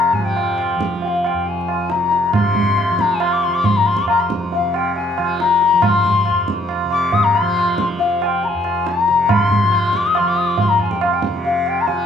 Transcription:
Already playing: F2 C3 F3 A#5
0.13 G#5, tabla tin, tabla ge
0.19 F3
0.24 G5
0.36 tabla na
0.58 tabla na
0.76 F3
0.81 tabla ke
1.02 G5, tabla tin
1.08 F5
1.24 G5, tabla na
1.33 F2
1.46 G#5, tabla tin
1.68 tabla na
1.89 C3 A#5, tabla te
2.12 tabla te
2.33 C3 C6, tabla na, tabla ge
2.55 tabla ge
2.78 tabla na
2.91 F3
2.99 A#5, tabla ke
3.11 G#5
3.20 C6, tabla na
3.32 D6
3.42 C6, tabla na
3.47 F3
3.54 D6
3.64 C6, tabla tin, tabla ge
3.77 A#5
3.86 C6, tabla na
3.97 D6, tabla ke
4.02 F2
4.08 A#5, tabla na
4.20 C6
4.30 tabla ke
4.52 F5, tabla tin
4.60 C3
4.74 G5, tabla na
4.95 G#5, tabla tin
5.18 F3, tabla na
5.40 A#5, tabla te
5.62 tabla te
5.73 F3
5.82 C6, tabla na, tabla ge
6.05 tabla ge
6.25 F2, tabla na
6.48 tabla ke
6.69 tabla na
6.84 C3
6.91 D6, tabla na
7.12 D#6, tabla tin, tabla ge
7.23 A#5
7.35 tabla na
7.41 F3 C6
7.57 tabla na
7.78 tabla ke
7.98 F3 F5, tabla tin
8.22 G#5, tabla na
8.26 G5
8.43 A#5, tabla tin
8.47 G#5
8.54 F2
8.64 tabla na
8.87 A#5, tabla te
9.08 C3, tabla te
9.29 C6, tabla na, tabla ge
9.51 tabla ge
9.63 F3
9.72 tabla na
9.93 D6, tabla ke
10.06 D#6
10.15 C6, tabla na
10.20 F3
10.28 D6
10.36 D#6, tabla na
10.47 D6
10.57 C6, tabla tin, tabla ge
10.68 A#5
10.76 F2, tabla na
10.81 G#5
10.90 G5, tabla ke
11.01 F5, tabla na
11.13 G5
11.22 tabla ke
11.30 C3
11.45 F5, tabla tin
11.66 G5, tabla na
11.81 A#5
11.87 F3 G#5, tabla tin

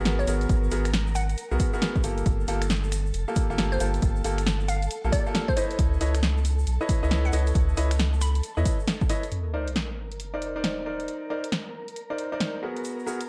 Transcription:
Already playing: G#1 B3 F#4 G#4 A#4 A#5
0.05 snare, closed hi-hat, shaker
0.19 C#5, shaker
0.27 G#1 B3 F#4 G#4 A#4, open hi-hat, shaker
0.41 closed hi-hat, shaker
0.49 G#1, kick, closed hi-hat, shaker
0.63 shaker
0.71 G#1 B3 F#4 G#4 A#4, open hi-hat, shaker
0.85 finger snap, closed hi-hat, shaker
0.94 snare, closed hi-hat, shaker
1.07 shaker
1.15 F#5, open hi-hat, shaker
1.29 closed hi-hat, shaker
1.38 closed hi-hat, shaker
1.51 B1 B3 F#4 G#4 A#4, shaker
1.60 kick, open hi-hat, shaker
1.73 B3 F#4 G#4 A#4, shaker
1.82 snare, closed hi-hat, shaker
1.95 kick, shaker
2.04 G1 A#3 F4 G4 A4, open hi-hat, shaker
2.18 closed hi-hat, shaker
2.26 G1 A4 A5, kick, closed hi-hat, shaker
2.40 shaker
2.48 G1 A#3 F4 G4 A4, open hi-hat, shaker
2.62 finger snap, closed hi-hat, shaker
2.70 snare, closed hi-hat, shaker
2.84 shaker
2.92 finger snap, open hi-hat, shaker
3.06 shaker
3.14 F1, closed hi-hat, shaker
3.28 A#3 F4 G4 A4, shaker
3.36 kick, open hi-hat, shaker
3.50 G1 A#3 F4 G4 A4, shaker
3.58 snare, closed hi-hat, shaker
3.72 C5, shaker
3.80 G1 A#3 F4 G4 A4, open hi-hat, shaker
3.94 closed hi-hat, shaker
4.02 G1, kick, closed hi-hat, shaker
4.16 shaker
4.24 G1 A#3 F4 G4 A4, open hi-hat, shaker
4.38 finger snap, closed hi-hat, shaker
4.47 snare, closed hi-hat, shaker
4.60 shaker
4.68 F5, open hi-hat, shaker
4.82 closed hi-hat, shaker
4.91 closed hi-hat, shaker
5.04 A#1 A#3 F4 G4 A4, shaker
5.12 D5, kick, open hi-hat, shaker
5.26 A#3 F4 G4 A4, shaker
5.35 snare, closed hi-hat, shaker
5.48 C5, kick, shaker
5.57 E4 B4 C5 C#5 D#5, open hi-hat, shaker
5.71 closed hi-hat, shaker
5.79 C#2, kick, closed hi-hat, shaker
5.93 shaker
6.01 C#2 E4 B4 C#5 D#5, open hi-hat, shaker
6.15 finger snap, closed hi-hat, shaker
6.23 snare, closed hi-hat, shaker
6.37 shaker
6.45 open hi-hat, shaker
6.59 shaker
6.67 B1, closed hi-hat, shaker
6.81 E4 B4 C#5 D#5, shaker
6.89 kick, open hi-hat, shaker
7.03 C#2 E4 B4 C#5 D#5, shaker
7.11 snare, closed hi-hat, shaker
7.25 F#5, shaker
7.33 C#2 E4 B4 C#5 D#5, open hi-hat, shaker
7.47 closed hi-hat, shaker
7.55 C#2, kick, closed hi-hat, shaker
7.69 shaker
7.77 C#2 E4 B4 C#5 D#5, open hi-hat, shaker
7.91 finger snap, closed hi-hat, shaker
7.99 snare, closed hi-hat, shaker
8.13 shaker
8.21 B5, finger snap, open hi-hat, shaker
8.35 closed hi-hat, shaker
8.43 closed hi-hat, shaker
8.57 E2 E4 B4 C#5 D#5, shaker
8.65 kick, open hi-hat, shaker
8.80 shaker
8.88 snare, closed hi-hat, shaker
9.01 kick, shaker
9.09 E4 B4 C#5 D#5, open hi-hat, shaker
9.23 closed hi-hat, shaker
9.32 A#4 A#5, closed hi-hat, sub drop
9.54 D#4 A#4 C5 D5
9.68 closed hi-hat
9.76 snare, closed hi-hat
10.12 closed hi-hat
10.20 closed hi-hat
10.34 D#4 A#4 C5 D5
10.42 closed hi-hat
10.56 D#4 A#4 C5 D5
10.64 snare, closed hi-hat
10.86 D#4 A#4 C5 D5
11.00 closed hi-hat
11.08 closed hi-hat
11.30 D#4 A#4 C5 D5
11.44 closed hi-hat
11.52 snare, closed hi-hat
11.88 closed hi-hat
11.96 closed hi-hat
12.10 D#4 A#4 C5 D5
12.18 closed hi-hat
12.32 D#4 A#4 C5 D5
12.40 snare, closed hi-hat
12.63 B3 F#4 G#4 A#4
12.77 closed hi-hat
12.85 closed hi-hat, shaker
12.99 shaker
13.07 B3 F#4 G#4 A#4, shaker
13.20 closed hi-hat, shaker

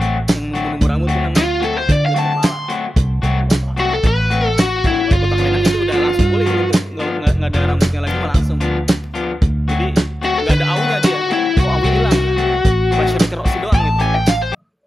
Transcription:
Already playing: A1
0.00 F#3 A3 C4 F#4, closed hi-hat
0.28 snare, closed hi-hat, tambourine
0.54 F#3 A3 C4 F#4, closed hi-hat
0.81 D2, kick, closed hi-hat
1.07 F#3 A3 C4 F#4, closed hi-hat
1.35 F4, snare, closed hi-hat, tambourine
1.60 F#3 A3 C4 F#4 A4, closed hi-hat
1.78 C5
1.89 D3 D5, kick, closed hi-hat
2.06 F5
2.14 F#3 A3 C4 F#4, closed hi-hat
2.19 A5
2.43 C6, snare, closed hi-hat, tambourine
2.68 F#3 A3 C4 F#4, closed hi-hat
2.96 C2, kick, closed hi-hat
3.22 C2 F#3 A3 C4 F#4, closed hi-hat
3.50 snare, closed hi-hat, tambourine
3.76 F#3 A3 C4 F#4, closed hi-hat
3.93 A4
4.03 A1 B4, kick, closed hi-hat
4.30 F#3 A3 C4 F#4, closed hi-hat
4.58 F#4, snare, closed hi-hat, tambourine
4.84 F#3 A3 C4 E4 F#4, kick, closed hi-hat
5.11 G1 F4, kick, closed hi-hat
5.38 F3 B3 D4 F4, closed hi-hat
5.65 snare, closed hi-hat, tambourine
5.91 F3 B3 D4 F4, closed hi-hat
6.19 G2, kick, closed hi-hat
6.45 F3 B3 D4 F4, closed hi-hat
6.73 snare, closed hi-hat, tambourine
6.99 F3 B3 D4 F4, closed hi-hat
7.27 F1, kick, closed hi-hat
7.53 F1 F3 B3 D4 F4, closed hi-hat
7.80 snare, closed hi-hat, tambourine
8.07 F3 B3 D4 F4, closed hi-hat
8.34 D2, kick, closed hi-hat
8.60 F3 B3 D4 F4, closed hi-hat
8.88 snare, closed hi-hat, tambourine
9.14 F3 B3 D4 F4, closed hi-hat
9.42 D2, kick, closed hi-hat
9.68 F#3 A3 C4 F#4, closed hi-hat
9.96 snare, closed hi-hat, tambourine
10.21 F#3 A3 C4 F#4, closed hi-hat
10.38 A4
10.49 D3 B4, kick, closed hi-hat
10.76 F#3 A3 C4 F#4, closed hi-hat
11.03 F#4, snare, closed hi-hat, tambourine
11.29 F#3 A3 C4 E4 F#4, closed hi-hat
11.57 C2 F#4, kick, closed hi-hat
11.83 C2 F#3 A3 C4 F#4, closed hi-hat
12.11 snare, closed hi-hat, tambourine
12.36 F#3 A3 C4 F#4, closed hi-hat
12.65 A1, kick, closed hi-hat
12.91 F#3 A3 C4 F#4, closed hi-hat
13.19 snare, closed hi-hat, tambourine
13.45 F#3 A3 C4 F#4, kick, closed hi-hat
13.72 A1 A5, kick, closed hi-hat
13.99 E3 A3 C#4 G4 G#5, closed hi-hat
14.15 G5
14.26 F5, snare, closed hi-hat, tambourine
14.42 C5
14.52 G4

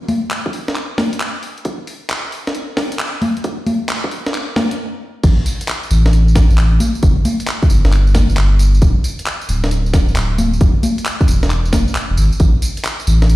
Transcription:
0.08 open hi-hat, high conga
0.31 clap, closed hi-hat
0.46 kick
0.53 open hi-hat
0.68 snare, closed hi-hat
0.76 clap, closed hi-hat
0.98 kick, snare, open hi-hat, high conga
1.13 closed hi-hat
1.20 clap, closed hi-hat
1.43 open hi-hat
1.58 closed hi-hat
1.65 kick, closed hi-hat
1.87 open hi-hat
2.10 clap, closed hi-hat
2.32 open hi-hat
2.47 snare, closed hi-hat
2.55 closed hi-hat
2.77 kick, snare, open hi-hat
2.92 closed hi-hat
2.99 clap, closed hi-hat
3.22 open hi-hat, high conga
3.37 closed hi-hat
3.44 kick, closed hi-hat
3.67 open hi-hat, high conga
3.89 clap, closed hi-hat
4.04 kick
4.11 open hi-hat
4.26 snare, closed hi-hat
4.34 clap, closed hi-hat
4.56 kick, snare, open hi-hat, high conga
4.71 closed hi-hat
5.23 A1, kick, closed hi-hat, crash, tambourine
5.46 open hi-hat, tambourine
5.61 closed hi-hat, tambourine
5.68 clap, closed hi-hat, tambourine
5.83 tambourine
5.91 A1, open hi-hat, tambourine
6.06 snare, closed hi-hat, tambourine
6.13 closed hi-hat, tambourine
6.28 tambourine
6.36 kick, snare, open hi-hat, tambourine
6.50 A1, tambourine
6.58 clap, closed hi-hat, tambourine
6.80 open hi-hat, tambourine, high conga
6.95 tambourine
7.03 G1, kick, closed hi-hat, tambourine
7.25 open hi-hat, tambourine, high conga
7.40 closed hi-hat, tambourine
7.48 clap, closed hi-hat, tambourine
7.62 kick, tambourine
7.70 G1, open hi-hat, tambourine
7.85 snare, closed hi-hat, tambourine
7.92 clap, closed hi-hat, tambourine
8.07 tambourine
8.15 kick, snare, open hi-hat, tambourine, high conga
8.30 G1, tambourine
8.37 clap, closed hi-hat, tambourine
8.59 open hi-hat, tambourine
8.74 tambourine
8.82 D1, kick, closed hi-hat, tambourine
9.04 open hi-hat, tambourine
9.19 closed hi-hat, tambourine
9.26 clap, closed hi-hat, tambourine
9.41 tambourine
9.49 D1, open hi-hat, tambourine
9.64 snare, closed hi-hat, tambourine
9.71 closed hi-hat, tambourine
9.86 tambourine
9.94 kick, snare, open hi-hat, tambourine
10.08 D1, tambourine
10.16 clap, closed hi-hat, tambourine
10.38 open hi-hat, tambourine, high conga
10.53 tambourine
10.61 E1, kick, closed hi-hat, tambourine
10.83 open hi-hat, tambourine, high conga
10.98 closed hi-hat, tambourine
11.06 clap, closed hi-hat, tambourine
11.21 kick, tambourine
11.28 E1, open hi-hat, tambourine
11.43 snare, closed hi-hat, tambourine
11.50 clap, closed hi-hat, tambourine
11.65 tambourine
11.73 kick, snare, open hi-hat, tambourine, high conga
11.88 tambourine
11.95 clap, closed hi-hat, tambourine
12.10 E1
12.17 G#1, open hi-hat, tambourine
12.32 tambourine
12.40 A1, kick, closed hi-hat, tambourine
12.62 open hi-hat, tambourine
12.77 closed hi-hat, tambourine
12.85 clap, closed hi-hat, tambourine
13.00 tambourine
13.07 A1, open hi-hat, tambourine
13.22 snare, closed hi-hat, tambourine
13.29 closed hi-hat, tambourine

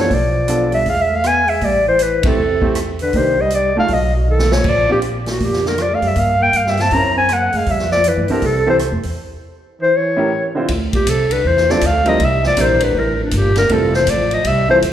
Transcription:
Already playing: E3
0.00 C#5
0.10 B1 F3 D5, kick, open hi-hat
0.47 B3 D4 F4 A4, closed hi-hat
0.71 G3 E5, open hi-hat
0.86 E2 G#3 F5, kick, open hi-hat
0.99 G#3 E5
1.11 A3
1.16 F5
1.24 B3 G#5, cross-stick, closed hi-hat
1.46 G#3 E5, open hi-hat
1.61 A1 G3 D5, kick, open hi-hat
1.86 E3 C5
1.99 E3 B4, closed hi-hat
2.23 C3 A3 C4 E4 G4, muted upright bass stroke, kick, ride
2.28 A4
2.37 E2
2.61 A3 C4 E4 G4, kick
2.75 cross-stick, closed hi-hat
2.99 D3 B4, open hi-hat
3.13 C2 D#3 A#3 D4 D#4 G4, kick, open hi-hat
3.17 C5
3.39 G3 D#5
3.50 G3, closed hi-hat
3.55 D5
3.75 A3 D#4 F4 A4 F5
3.88 B1 F#3, kick, open hi-hat
3.93 D#5
4.14 A2 F#4
4.27 D#3 A4
4.39 snare
4.50 F3 C#5, snare
4.64 A#1 F3, kick, crash
4.69 D5
4.89 A#2 C4 D4 F4 G4
5.02 closed hi-hat
5.26 A2, snare, open hi-hat
5.30 F#4
5.39 F2 A#2, kick, open hi-hat
5.45 G4
5.53 snare
5.64 D3, snare
5.68 A#4
5.78 F3, cross-stick, closed hi-hat
5.82 D5
5.91 A3 F5
6.02 F#2 G3, open hi-hat
6.08 E5
6.16 G2 A#3 F5, kick, open hi-hat
6.38 A#3
6.43 G5
6.53 G2 A#3, closed hi-hat
6.57 F5
6.67 G3 E5, snare
6.77 C4, snare, open hi-hat
6.82 A5
6.91 F#2 C4 C#4 E4 A#4 A#5, kick, open hi-hat
7.15 C4 G#5
7.29 A#3, cross-stick, closed hi-hat
7.33 F#5
7.53 F#2 G#3, open hi-hat
7.57 F5
7.66 F2 G3, kick, open hi-hat
7.71 E5
7.79 snare
7.90 F3 D5, snare
8.04 E3, closed hi-hat
8.08 B4
8.17 G2
8.28 E2 D3 C4 E4 G4 A4 A#4, open hi-hat
8.42 C2 C3 A4, kick, open hi-hat
8.66 E3 C4 E4 G4 A4 C5
8.79 cross-stick, closed hi-hat
8.92 F2
9.03 E2, open hi-hat
9.81 E3 C5
9.94 E3 C#5
10.17 A2 C#4 E4 G4 A#4
10.55 D3 C4 E4 F4 C5
10.68 D2, kick, ride
10.93 A#2 G4, kick, ride
11.06 C2 C3 A4, kick, hi-hat pedal, ride
11.31 D3 B4, ride
11.45 E2 E3 C5, kick
11.57 snare
11.68 F3 C4 D4 E4 A4 D5, snare
11.81 D2 A3, kick, hi-hat pedal, ride
11.86 F5
12.05 F3 G3 C4 D4 E4 A#4 D#5, ride
12.19 C2 G3, kick, ride
12.25 E5
12.43 F3, snare
12.47 D5
12.57 A#1 E3 G3 C4 D4 E4 A#4, kick, hi-hat pedal, ride
12.61 C5
12.80 D3 B4, ride
12.94 A1 E3, kick
12.99 A#4
13.19 F2
13.23 D4
13.31 G1 A#2, kick, hi-hat pedal, ride
13.37 G4
13.56 D3 A#4, snare, ride
13.69 F1 C3 G3 C4 E4 F4 A4, kick, ride
13.94 E3 C5, snare
14.07 A1 F3 D5, kick, hi-hat pedal, ride
14.31 F3 D#5, ride
14.45 C2 G3 E5, kick, ride
14.69 E3 G3 C4 E4 F4 A4 C5
14.82 E2, kick, hi-hat pedal, ride

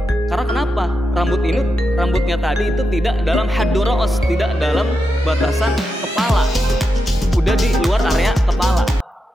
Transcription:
Already playing: G#3 D#4
0.09 A#1 C#4 G#4 C5
0.49 F4
0.60 C#4 F4 G#4 C5 D#5
1.26 C#4 F4 G#4 C5 D#5
1.52 C#4 F4 G#4 C5 D#5
1.63 C#4 F4 G#4 C5 D#5
1.78 A#4
2.16 G#1 F4 C5, riser
2.56 G#4
2.67 C4 F4 G#4 A#4 D#5
3.33 C4 F4 G#4 A#4 C5 D#5
3.59 C4 F4 G#4 A#4 D#5
3.70 C4 F4 G#4 A#4 D#5
3.85 C5
4.23 C#2 C#4 C#5
4.63 A#4
4.74 C#4 F4 G#4 C5 D#5
5.40 C#4 F4 G#4 C5 D#5
5.66 C#4 F4 G4 G#4 C5 G#5
5.78 snare
6.18 snare
6.29 G#3 C4 D#4 G4 G#4 A#4 D#5 G5, kick, closed hi-hat, crash, high bongo, shekere
6.44 shekere
6.55 F1 C5, open hi-hat, high conga, shekere
6.70 closed hi-hat, high bongo, shekere
6.81 C4 G4 G#4 A#4 D#5, kick, clap, closed hi-hat, shekere
6.95 high conga, shekere
7.07 F1, open hi-hat, shekere
7.21 F1, closed hi-hat, high bongo, low conga, shekere
7.32 kick, closed hi-hat, high conga, shekere
7.47 C4 G4 G#4 A#4 D#5, kick, closed hi-hat, shekere
7.58 F1 A#4, open hi-hat, high bongo, shekere
7.73 C4 G4 G#4 A#4 G5, closed hi-hat, high conga, shekere
7.85 kick, clap, closed hi-hat, shekere
7.99 C4 G4 G#4 A#4 F5, closed hi-hat, shekere
8.10 F1 C4 G4 G#4 A#4 D#5, open hi-hat, high bongo, shekere
8.25 A#4, closed hi-hat, high conga, shekere
8.36 G#3 C#4 C5, kick, closed hi-hat, shekere
8.51 high bongo, shekere
8.62 A#1 C5, open hi-hat, high conga, shekere
8.77 closed hi-hat, shekere
8.87 C#4 D#4 F4 G#4 C5, kick, clap, closed hi-hat, shekere

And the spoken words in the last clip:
Karena kenapa? Rambut ini rambutnya tadi itu tidak dalam haduros, tidak dalam batasan kepala. Udah di luar area kepala.